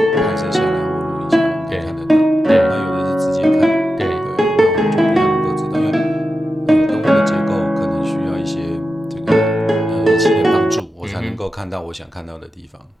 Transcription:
0.00 0.10 C#3 medium
0.00 0.11 E3 medium
0.00 0.12 G#3 medium
0.00 0.17 A4 loud
0.13 2.42 C#3 medium
0.13 2.43 E3 medium
0.13 2.44 G#3 soft
0.17 0.54 G#4 loud
0.55 1.29 F#4 medium
1.32 2.07 E4 medium
2.10 2.47 D#4 medium
2.45 4.71 C#3 medium
2.45 4.72 F#3 medium
2.45 4.73 A3 medium
2.49 3.40 C#4 medium
3.43 3.63 D#4 medium
3.63 3.99 E4 medium
4.01 4.37 F#4 medium
4.39 4.58 G#4 medium
4.59 4.77 A4 medium
4.74 7.02 C3 medium
4.74 7.02 D#3 soft
4.74 7.03 G#3 medium
4.74 4.97 G#4 medium
4.98 5.16 E4 medium
5.16 5.72 F#4 medium
5.75 5.93 D#4 medium
5.93 6.66 E4 medium
6.69 6.88 D#4 medium
6.89 7.07 C4 medium
7.04 9.26 C#3 medium
7.04 9.27 E3 medium
7.04 9.27 G#3 medium
7.04 7.97 C#4 medium
9.27 10.74 A2 medium
9.27 10.75 E3 medium
9.27 10.76 C#4 medium
9.32 9.67 A4 loud
9.69 10.05 G#4 loud
10.06 10.25 A4 loud
10.25 10.43 G#4 loud
10.45 10.80 F#4 loud

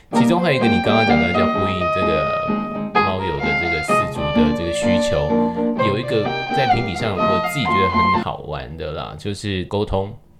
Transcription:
0.11 0.73 D#2 medium
0.11 0.27 D#3 medium
0.11 0.28 G3 medium
0.11 0.28 A#3 medium
0.11 0.28 D#4 soft
0.11 0.28 G4 medium
0.15 0.26 A#4 medium
0.38 0.63 C5 medium
0.59 0.74 G3 soft
0.59 0.75 A#3 soft
0.59 0.75 D#4 medium
0.59 0.75 G4 soft
0.59 0.86 G5 medium
0.83 0.97 G3 soft
0.83 0.97 A#3 soft
0.83 0.97 D#4 soft
0.83 0.98 G4 medium
0.83 1.10 G5 medium
1.06 1.37 A#1 medium
1.06 1.22 G3 soft
1.06 1.22 A#3 soft
1.06 1.22 D#4 soft
1.06 1.22 G4 medium
1.06 1.36 F5 medium
1.33 1.45 G3 soft
1.33 1.46 A#3 soft
1.33 1.46 D#4 soft
1.33 1.46 G4 soft
1.33 1.80 D#5 medium
1.53 2.15 G#1 medium
1.53 1.69 G#2 soft
1.53 1.69 D#3 soft
1.53 1.69 G#3 soft
1.53 1.70 C4 medium
1.53 1.70 D#4 medium
1.53 1.70 G#4 medium
1.80 2.70 D#5 medium
2.01 2.16 G#3 soft
2.01 2.16 C4 soft
2.01 2.16 D#4 soft
2.01 2.16 G#4 medium
2.47 2.78 D#2 medium
2.47 2.63 G#3 soft
2.47 2.63 C4 medium
2.47 2.63 D#4 soft
2.47 2.64 G#4 medium
2.74 2.86 G#3 soft
2.74 2.87 C4 soft
2.74 2.87 D#4 medium
2.74 2.87 G#4 soft
2.94 3.55 G#1 medium
2.94 3.10 G#2 soft
2.94 3.10 D#3 soft
2.94 3.10 F3 medium
2.94 3.10 G#3 medium
2.94 3.10 C4 medium
2.94 3.06 G#4 medium
2.94 3.11 G#4 medium
3.19 3.39 A#4 medium
3.40 3.56 F3 medium
3.40 3.57 G#3 soft
3.40 3.57 C4 medium
3.40 3.57 G#4 medium
3.40 3.64 F5 medium
3.65 3.86 F5 medium
3.88 4.19 C2 medium
3.88 4.03 F3 soft
3.88 4.03 G#3 soft
3.88 4.04 C4 soft
3.88 4.04 G#4 medium
3.88 4.00 D#5 medium
4.14 4.26 F3 soft
4.14 4.27 G#3 soft
4.14 4.27 C4 soft
4.14 4.28 G#4 soft
4.14 4.58 D5 medium
4.34 4.96 A#1 medium
4.34 4.50 A#2 soft
4.34 4.50 F3 medium
4.34 4.50 A#3 soft
4.34 4.50 D4 medium
4.34 4.51 A#4 soft
4.63 5.52 D5 medium
4.81 4.97 F3 soft
4.81 4.97 A#3 soft
4.81 4.98 D4 soft
4.81 4.98 A#4 medium
5.28 5.61 F2 medium
5.28 5.44 F3 soft
5.28 5.44 A#3 soft
5.28 5.45 D4 medium
5.28 5.45 A#4 soft
5.55 5.68 F3 soft
5.55 5.68 A#3 soft
5.55 5.69 D4 soft
5.55 5.69 A#4 soft
5.75 6.38 C2 medium
5.75 5.92 C3 soft
5.75 5.92 D#3 soft
5.75 5.92 C4 soft
5.75 5.92 D#4 soft
5.75 5.92 G4 medium
5.75 5.90 C5 medium
6.04 6.27 D5 medium
6.24 6.39 D#3 soft
6.24 6.39 C4 soft
6.24 6.40 D#4 medium
6.24 6.40 G4 medium
6.24 6.48 G5 medium
6.49 6.63 D#3 soft
6.49 6.63 C4 soft
6.49 6.63 D#4 soft
6.49 6.64 G4 medium
6.49 6.72 G5 medium
6.71 7.02 G2 medium
6.71 6.87 D#3 soft
6.71 6.87 C4 soft
6.71 6.87 D#4 soft
6.71 6.88 G4 soft
6.71 6.96 F5 medium
6.98 7.11 D#3 soft
6.98 7.11 C4 soft
6.98 7.11 D#4 soft
6.98 7.11 G4 soft
7.17 7.79 F2 medium
7.17 7.34 F2 soft
7.17 7.34 C3 soft
7.17 7.34 F3 soft
7.17 7.34 A3 soft
7.17 7.34 C4 medium
7.17 7.35 F4 medium
7.17 7.45 D#5 medium
7.43 7.67 F5 medium
7.65 7.81 F3 soft
7.65 7.82 A3 soft
7.65 7.82 C4 soft
7.65 7.82 F4 medium
7.65 7.91 C6 medium
7.92 8.05 F3 soft
7.92 8.05 A3 soft
7.92 8.05 C4 medium
7.92 8.06 F4 medium
7.92 8.15 C6 medium
8.12 8.23 B1 medium
8.12 8.23 F3 soft
8.12 8.23 A3 soft
8.12 8.23 C4 medium
8.12 8.23 F4 soft
8.12 8.23 A5 medium

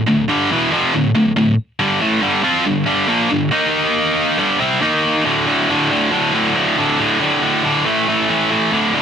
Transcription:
0.08 0.25 D2 medium
0.08 0.25 A2 medium
0.29 0.50 G2 medium
0.29 0.50 D3 medium
0.29 0.50 G3 loud
0.52 0.72 E2 loud
0.52 0.72 B2 loud
0.52 0.72 E3 loud
0.72 0.93 F2 medium
0.72 0.93 C3 loud
0.72 0.93 F3 loud
0.94 1.11 D2 medium
0.94 1.11 A2 medium
1.15 1.32 D2 medium
1.15 1.32 A2 medium
1.36 1.53 D2 medium
1.36 1.54 A2 medium
1.79 2.00 G2 loud
1.79 2.00 D3 loud
1.79 2.01 G3 loud
2.01 2.21 A2 loud
2.01 2.22 E3 loud
2.01 2.22 A3 loud
2.22 2.43 G2 loud
2.22 2.43 D3 loud
2.22 2.43 G3 loud
2.43 2.65 F3 medium
2.43 2.65 C4 medium
2.43 2.65 F4 loud
2.66 2.83 G2 medium
2.66 2.83 D3 medium
2.86 3.07 G2 medium
2.86 3.08 D3 loud
2.86 3.08 G3 loud
3.08 3.29 A#2 loud
3.08 3.29 F3 loud
3.08 3.30 A#3 loud
3.30 3.48 G2 medium
3.30 3.48 D3 medium
3.51 4.37 D#3 loud
3.51 4.37 A#3 loud
3.51 4.38 D#4 loud
4.37 4.59 G2 loud
4.37 4.59 D3 loud
4.37 4.59 G3 loud
4.60 4.81 C3 medium
4.60 4.81 G3 medium
4.60 4.81 C4 medium
4.81 5.24 D#3 medium
4.81 5.24 A#3 medium
4.81 5.24 D#4 medium
5.24 5.45 D2 loud
5.24 5.46 A2 loud
5.24 5.46 D3 loud
5.46 5.68 D2 medium
5.46 5.68 A2 medium
5.46 5.69 D3 loud
5.69 5.90 D2 medium
5.69 5.90 A2 medium
5.69 5.91 D3 loud
5.91 6.10 D2 medium
5.91 6.10 A2 medium
5.91 6.11 D3 loud
6.11 6.32 D2 loud
6.11 6.33 A2 loud
6.11 6.33 D3 loud
6.33 6.54 D2 medium
6.33 6.55 A2 medium
6.33 6.56 D3 medium
6.55 6.75 D2 medium
6.55 6.77 A2 loud
6.55 6.77 D3 medium
6.77 6.97 D2 medium
6.77 6.98 A2 medium
6.77 6.98 D3 loud
6.98 7.19 D2 loud
6.98 7.20 A2 loud
6.98 7.20 D3 loud
7.20 7.40 D2 medium
7.20 7.40 A2 medium
7.20 7.41 D3 medium
7.41 7.62 D2 medium
7.41 7.63 A2 medium
7.41 7.64 D3 loud
7.63 7.83 D2 medium
7.63 7.84 A2 medium
7.63 7.84 D3 medium
7.85 8.06 A2 loud
7.85 8.07 E3 medium
7.85 8.08 A3 loud
8.07 8.27 A2 medium
8.07 8.27 E3 medium
8.07 8.29 A3 loud
8.29 8.49 A2 medium
8.29 8.50 E3 medium
8.29 8.51 A3 loud
8.50 8.70 A2 medium
8.50 8.71 E3 medium
8.50 8.72 A3 loud
8.72 8.93 D2 loud
8.72 8.93 A2 loud
8.72 8.94 D3 loud
8.93 9.02 D2 medium
8.93 9.02 A2 medium
8.93 9.02 D3 medium

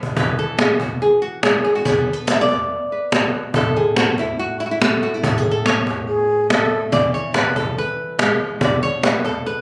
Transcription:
0.03 cajon bass medium
0.17 1.83 E3 medium
0.17 0.38 B4 medium
0.17 cajon bass medium
0.39 0.59 A4 medium
0.59 0.80 G#4 medium
0.59 cajon slap loud
0.80 1.01 F#4 medium
0.80 cajon bass medium
1.02 1.21 G#4 medium
1.22 1.42 F#4 medium
1.43 1.83 G#3 medium
1.43 1.63 G#4 medium
1.43 cajon slap loud
1.65 1.75 G#4 medium
1.65 cajon slap soft
1.75 1.85 F#4 medium
1.85 3.58 B3 medium
1.85 2.13 G#4 medium
1.85 cajon bass loud
2.00 2.27 A4 medium
2.13 2.70 B4 medium
2.27 2.33 D5 loud
2.27 cajon slap loud
2.33 2.41 E5 medium
2.41 3.54 D5 loud
2.49 cajon bass medium
2.49 cajon slap soft
2.92 3.58 B4 soft
3.12 3.53 F#4 medium
3.12 cajon slap loud
3.34 cajon slap soft
3.54 5.23 A2 medium
3.54 4.19 A4 medium
3.54 cajon bass medium
3.76 3.97 G#4 medium
3.76 cajon slap soft
3.96 4.18 F#4 medium
3.96 cajon slap loud
4.18 4.39 E4 medium
4.18 cajon bass medium
4.18 cajon slap soft
4.39 4.60 F#4 medium
4.60 4.66 E4 medium
4.66 4.71 F#4 medium
4.71 4.81 E4 medium
4.81 5.21 A3 medium
4.81 5.02 F#4 medium
4.81 cajon slap loud
5.03 5.14 F#4 medium
5.03 cajon slap soft
5.14 5.24 E4 medium
5.24 6.93 A2 medium
5.24 5.38 F#4 medium
5.24 cajon bass loud
5.38 5.94 G#4 medium
5.51 5.66 A4 medium
5.66 6.92 C#5 medium
5.66 cajon slap loud
5.87 cajon bass medium
5.87 cajon slap soft
6.08 6.47 G#4 medium
6.50 6.90 A3 medium
6.50 6.80 A4 loud
6.50 cajon slap medium
6.92 8.59 E3 medium
6.92 7.13 D5 loud
6.92 cajon bass medium
7.14 7.35 C#5 medium
7.34 7.56 B4 medium
7.34 cajon slap loud
7.56 7.77 A4 medium
7.56 cajon bass medium
7.78 8.41 B4 medium
8.19 8.58 G#3 medium
8.19 cajon slap loud
8.40 cajon slap soft
8.61 9.61 B2 medium
8.61 8.82 D5 medium
8.61 cajon bass loud
8.83 9.04 C#5 loud
9.03 9.25 B4 medium
9.03 cajon slap loud
9.25 9.46 A4 medium
9.25 cajon bass medium
9.25 cajon slap soft
9.46 9.61 B4 medium

